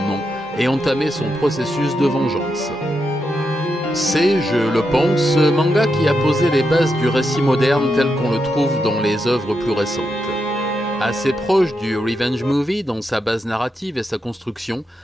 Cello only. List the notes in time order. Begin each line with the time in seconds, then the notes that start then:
Already playing: G3
0.54 E3
0.75 F3
1.15 D3
1.36 D#3
1.56 F3
1.98 G3
2.18 G#3
2.39 F3
2.81 D3
3.21 D#3
3.63 F3
4.05 G3
4.46 F3
4.88 D3
5.70 F3
5.91 G#2
6.12 C3
6.32 C#3
6.52 D#3
7.14 C3
7.35 C#3
7.76 A#2
7.96 C3
8.17 C#3
8.59 D#3
8.80 F3
9.01 G#3
12.41 C3